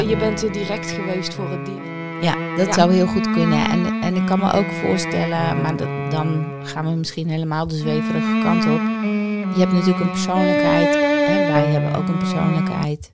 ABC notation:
X:1
M:3/4
L:1/8
Q:1/4=72
K:A
V:1 name="Cello" clef=bass
[C,,E,] E,2 C, E,2 | A,3 F, E,2 | C, C,2 z3 | [K:F#m] A,3 G, F,2 |
D3 D, F,2 |]